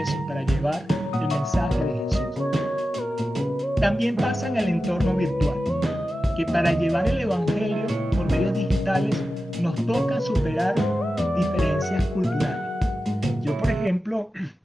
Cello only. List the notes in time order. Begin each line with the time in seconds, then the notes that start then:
Already playing: G#2
0.90 A#2
1.13 A#2
1.54 A#2
1.71 B2
2.36 C#3
2.95 A#2
3.19 A#2
3.36 C#3
3.77 A#2
4.18 G#2
4.59 D2
5.00 C#2
5.66 E2
6.24 D#2
6.48 D#2
6.65 E2
7.07 F#2
7.89 A#2
8.30 B2
8.95 C#3
9.54 A#2
9.78 A#2
9.95 C#3
10.36 A#2
10.77 G#2
11.18 E2
11.59 F#2
12.24 A#2
12.81 G#2
13.05 G#2
13.23 A#2
13.64 B2